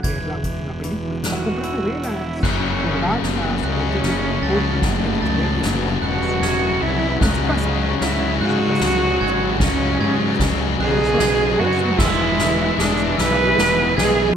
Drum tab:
CC |------|x-----|------|------|
RD |------|-xxxxx|xxxxxx|xxxxxx|
HH |xxxxxx|------|------|------|
SD |---o--|o-o-o-|o-o-o-|o-o-o-|
BD |oo----|o-----|o-----|o-----|

CC |------|x-----|
RD |xxxxxx|-xxxxx|
HH |------|------|
SD |o-o-o-|oooooo|
BD |o-o---|o-----|